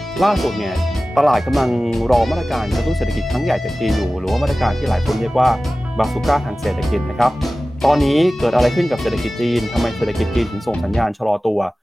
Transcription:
Already playing: overdriven electric guitar A2 E3, lead electric guitar E4
0.16 upright bass A1, overdriven electric guitar A2 E3, grand piano G3 B3 C#4 E4, snare, closed hi-hat
0.36 upright bass E2, overdriven electric guitar A2 F#3, kick, snare, closed hi-hat
0.75 upright bass E2, overdriven electric guitar A2 F#3, clean electric guitar E4, snare, closed hi-hat
0.94 upright bass E2, overdriven electric guitar A2 E3, clean electric guitar F#4, kick, closed hi-hat
1.15 clean electric guitar A4
1.33 upright bass E2, overdriven electric guitar A2 E3, clean electric guitar C#5, snare, closed hi-hat
1.53 upright bass G2, overdriven electric guitar A2 F#3, clean electric guitar C#5, kick, snare, closed hi-hat
1.92 upright bass F#1, overdriven electric guitar A2 F#3, snare, closed hi-hat
2.12 upright bass E1, overdriven electric guitar E2 B2, grand piano G#3 B3 D4 F#4, kick, snare, closed hi-hat
2.17 lead electric guitar B4
2.51 upright bass E1, overdriven electric guitar E2 B2, snare, closed hi-hat
2.58 lead electric guitar A4
2.71 upright bass E1, overdriven electric guitar E2 C#3, kick, snare, closed hi-hat
2.76 lead electric guitar E5
3.10 overdriven electric guitar E2 C#3, snare, closed hi-hat
3.30 upright bass B1, overdriven electric guitar E2 B2, lead electric guitar E5, kick, closed hi-hat
3.69 upright bass B1, overdriven electric guitar E2 B2, snare, closed hi-hat
3.88 upright bass D2, overdriven electric guitar E2 C#3, lead electric guitar D5, kick, snare, closed hi-hat
4.27 upright bass D2, overdriven electric guitar E2 C#3, lead electric guitar C5, snare, closed hi-hat
4.47 upright bass E1, overdriven electric guitar E2 B2, grand piano G#3 B3 D4 F#4, lead electric guitar B4, kick, closed hi-hat
4.86 upright bass E1, overdriven electric guitar E2 B2, snare, closed hi-hat
5.05 upright bass B1, overdriven electric guitar E2 C#3, clean electric guitar F#4, kick, snare, closed hi-hat
5.27 clean electric guitar E4
5.45 upright bass B1, overdriven electric guitar E2 C#3, clean electric guitar B3, snare, closed hi-hat
5.64 upright bass B1, overdriven electric guitar E2 B2, clean electric guitar F#4, kick, closed hi-hat
5.85 clean electric guitar E4
6.04 upright bass B1, overdriven electric guitar E2 B2, clean electric guitar B3, snare, closed hi-hat
6.23 upright bass D2, overdriven electric guitar E2 C#3, clean electric guitar F#4, kick, snare, closed hi-hat
6.44 clean electric guitar E4
6.63 upright bass E2, overdriven electric guitar E2 C#3, clean electric guitar B3, snare, closed hi-hat
6.82 upright bass D2, overdriven electric guitar D3 A3, grand piano A3 C4 E4 F#4, clean electric guitar D4, kick, closed hi-hat
7.21 upright bass D2, overdriven electric guitar D3 A3, snare, closed hi-hat
7.41 upright bass D2, overdriven electric guitar D3 B3, kick, snare, closed hi-hat
7.80 overdriven electric guitar D3 B3, lead electric guitar F#4, snare, closed hi-hat
8.00 upright bass A2, overdriven electric guitar D3 A3, kick, closed hi-hat
8.39 upright bass A2, overdriven electric guitar D3 A3, snare, closed hi-hat
8.59 upright bass C3, overdriven electric guitar D3 B3, lead electric guitar A4, kick, snare, closed hi-hat
8.97 upright bass B1, overdriven electric guitar D3 B3, lead electric guitar F#4, snare, closed hi-hat
9.17 upright bass A1, overdriven electric guitar A2 E3, lead electric guitar A4, kick, snare, closed hi-hat
9.56 upright bass A1, overdriven electric guitar A2 E3, snare, closed hi-hat
9.76 upright bass E2, overdriven electric guitar A2 F#3, kick, snare, closed hi-hat
10.14 upright bass E2, overdriven electric guitar A2 F#3, grand piano B3 C#4 E4 G4, snare, closed hi-hat
10.35 upright bass E2, overdriven electric guitar A2 E3, kick, snare
10.74 upright bass E2, overdriven electric guitar A2 E3, high tom
10.93 upright bass G2, overdriven electric guitar A2 F#3, kick, mid tom

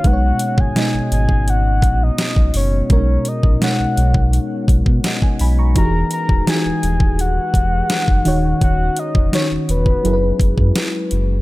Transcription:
Already playing: glass harmonica C#4 D#4 F#4
0.04 sub bass B1, fm electric piano B2 G#3 D#4 B4, glass harmonica G#3 B3, soft synth lead F#5, kick, closed hi-hat
0.13 fm electric piano C#5
0.39 closed hi-hat
0.58 sub bass G#1, soft synth lead G#5, kick
0.75 fm electric piano B2 G#3 D#4 D#5, snare, closed hi-hat
0.94 sub bass G#1
1.12 sub bass G#1, soft synth lead G#5, closed hi-hat
1.29 kick
1.48 soft synth lead F#5, closed hi-hat
1.82 sub bass A#1, kick, closed hi-hat
2.03 soft synth lead D#5
2.18 snare, closed hi-hat
2.36 sub bass B1, kick
2.54 sub bass F#1, soft synth lead C#5, open hi-hat
2.89 sub bass B1, fm electric piano B2 G#3 C#4 A#4, soft synth lead C#5, kick, closed hi-hat
2.98 fm electric piano D#4
3.25 soft synth lead D#5, closed hi-hat
3.43 sub bass A#1, kick
3.61 fm electric piano B2 G#3 D#4 C#5, soft synth lead F#5, snare, closed hi-hat
3.80 sub bass B1
3.97 sub bass B1, closed hi-hat
4.14 kick
4.33 closed hi-hat
4.68 sub bass B1, kick, closed hi-hat
4.86 sub bass B2, kick
5.04 fm electric piano D#5 F#5, snare, closed hi-hat
5.22 fm electric piano G#5, kick
5.39 sub bass B1, fm electric piano G#5 B5, open hi-hat
5.59 fm electric piano A#5 C#6
5.75 sub bass E1, fm electric piano E3 D#4 F#4 G4, glass harmonica F#4 G#4 B4, soft synth lead A#5, kick, closed hi-hat
5.85 fm electric piano G#4
6.11 soft synth lead A#5, closed hi-hat
6.29 sub bass D#1, kick
6.47 fm electric piano E3 D#4 F#4 G4, soft synth lead G#5, snare, closed hi-hat
6.56 fm electric piano G#4
6.65 sub bass D#1
6.83 sub bass D#1, closed hi-hat
7.00 kick
7.19 soft synth lead F#5, closed hi-hat
7.54 sub bass E1, kick, closed hi-hat
7.90 snare, closed hi-hat
8.08 sub bass F#1, kick
8.25 sub bass D#1, fm electric piano D#3 D#4 F#4 C#5, glass harmonica C#4 D#4 C#5, open hi-hat
8.61 sub bass D#1, soft synth lead F#5, kick, closed hi-hat
8.97 soft synth lead D#5, closed hi-hat
9.15 sub bass E1, kick
9.32 fm electric piano D#3 D#4 F#4 C#5, soft synth lead C#5, snare, closed hi-hat
9.51 sub bass E1
9.69 sub bass E1, soft synth lead B4, closed hi-hat
9.86 kick
10.04 sub bass F#1, fm electric piano F#3 E4 G#4 A#4, glass harmonica G#3 E4 B4, closed hi-hat
10.13 fm electric piano B4
10.40 sub bass F#1, kick, closed hi-hat
10.58 sub bass F#2, kick
10.75 snare, closed hi-hat
11.11 sub bass F#1, closed hi-hat

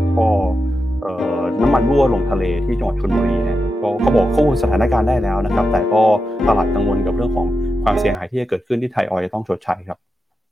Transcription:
Already playing: analog synth bass F2, nylon-string guitar C4 D#4 G4 A#4 D5
0.43 analog synth bass C2
1.18 nylon-string guitar C4 D#4 G4 A#4 D5
1.59 nylon-string guitar A#3 F4 G4
1.63 analog synth bass G1, nylon-string guitar A4 D5
3.09 nylon-string guitar A#3 F4 G4
3.15 nylon-string guitar A4 D5
3.99 nylon-string guitar A#3 F4
4.03 analog synth bass G1, nylon-string guitar G4 A4 D5
4.63 analog synth bass C2
5.23 analog synth bass G1
5.49 nylon-string guitar A#3 F4 G4
5.55 nylon-string guitar A4 D5
6.39 analog synth bass F1, nylon-string guitar C4 F4 G4
6.45 nylon-string guitar G#4 D#5
7.89 nylon-string guitar C4 F4 G4
7.95 nylon-string guitar G#4 D#5

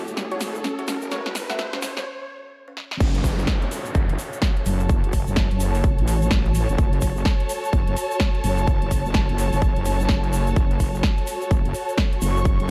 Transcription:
Already playing: ambient pad A3 A4 C#5, string section F#4 A4 C#5 A5, riser
0.07 wobble bass F#1, closed hi-hat, shaker
0.17 snare, closed hi-hat, shaker
0.31 synth stab A3 F#4 C#5, closed hi-hat
0.40 wobble bass G#1, snare, open hi-hat, shaker
0.55 closed hi-hat, shaker
0.64 kalimba C#4, snare, closed hi-hat, shaker
0.79 synth stab A3 F#4 C#5, closed hi-hat
0.88 wobble bass F#1, kalimba C#4, snare, open hi-hat, shaker
1.02 closed hi-hat, shaker
1.11 synth stab A3 F#4 C#5, snare, closed hi-hat, shaker
1.26 wobble bass F#1, snare, closed hi-hat
1.35 snare, open hi-hat, shaker
1.50 synth stab A3 F#4 E5, snare, closed hi-hat, shaker
1.59 wobble bass F#1, snare, closed hi-hat, shaker
1.73 kalimba C#4, snare, closed hi-hat
1.82 kalimba C#4, snare, open hi-hat, shaker
1.97 kalimba B3, snare, closed hi-hat, shaker
2.68 kalimba C#4
2.77 kalimba C#4, snare
2.91 snare
3.00 wobble bass F#1, string section F#4, kick, closed hi-hat, crash, downlifter, shaker
3.11 string section A4
3.15 closed hi-hat
3.24 wobble bass F#1, kick, open hi-hat, shaker
3.39 shaker
3.47 kick, snare, closed hi-hat, shaker
3.52 string section C#5
3.62 closed hi-hat
3.71 open hi-hat, shaker
3.85 closed hi-hat, shaker
3.95 wobble bass F#1, kick, closed hi-hat, shaker
4.09 wobble bass F#1, closed hi-hat
4.19 open hi-hat, shaker
4.33 closed hi-hat, shaker
4.42 kick, snare, closed hi-hat, shaker
4.57 closed hi-hat
4.64 wobble bass F#1, string section A5, open hi-hat, shaker
4.80 closed hi-hat, shaker
4.89 kick, closed hi-hat, shaker
5.04 wobble bass F#1, closed hi-hat
5.13 kick, open hi-hat, shaker
5.27 wobble bass F#1, shaker
5.36 kick, snare, closed hi-hat, shaker
5.51 wobble bass F#1, closed hi-hat
5.60 open hi-hat, shaker
5.74 open hi-hat, shaker
5.84 kick, closed hi-hat, shaker
5.98 wobble bass A1, closed hi-hat
6.08 open hi-hat, shaker
6.22 closed hi-hat, shaker
6.31 wobble bass A1, kick, snare, closed hi-hat, shaker
6.46 closed hi-hat
6.55 open hi-hat, shaker
6.69 wobble bass F#1, closed hi-hat, shaker
6.78 wobble bass F#1, kick, closed hi-hat, shaker
6.93 closed hi-hat
7.01 wobble bass F#1, kick, open hi-hat, shaker
7.17 shaker
7.25 kick, snare, closed hi-hat, shaker
7.40 closed hi-hat
7.49 open hi-hat, shaker
7.64 closed hi-hat, shaker
7.73 wobble bass F#1, kick, closed hi-hat, shaker
7.87 wobble bass F#1, closed hi-hat
7.97 open hi-hat, shaker
8.11 closed hi-hat, shaker
8.20 kick, snare, closed hi-hat, shaker
8.35 closed hi-hat
8.44 wobble bass F#1, open hi-hat, shaker
8.58 closed hi-hat, shaker
8.67 kick, closed hi-hat, shaker
8.82 wobble bass F#1, closed hi-hat
8.91 kick, open hi-hat, shaker
9.05 wobble bass F#1, shaker
9.14 kick, snare, closed hi-hat, shaker
9.29 wobble bass F#1, closed hi-hat
9.38 open hi-hat, shaker
9.53 wobble bass F#1, open hi-hat, shaker
9.62 kick, closed hi-hat, shaker
9.76 wobble bass F#1, closed hi-hat
9.85 open hi-hat, shaker
10.00 closed hi-hat, shaker
10.09 wobble bass F#1, kick, snare, closed hi-hat, shaker
10.24 closed hi-hat
10.33 open hi-hat, shaker
10.47 closed hi-hat, shaker
10.56 wobble bass F#1, kick, closed hi-hat, shaker
10.71 closed hi-hat
10.80 wobble bass F#1, kick, open hi-hat, shaker
10.94 shaker
11.03 kick, snare, closed hi-hat, shaker
11.18 closed hi-hat
11.27 open hi-hat, shaker
11.42 closed hi-hat, shaker
11.51 wobble bass F#1, kick, closed hi-hat, shaker
11.65 wobble bass F#1, closed hi-hat
11.74 open hi-hat, shaker
11.89 closed hi-hat, shaker
11.98 kick, snare, closed hi-hat, shaker
12.13 closed hi-hat
12.20 wobble bass F#1, string section C#6, open hi-hat, shaker
12.36 closed hi-hat, shaker
12.45 kick, closed hi-hat, shaker
12.60 wobble bass F#1, closed hi-hat

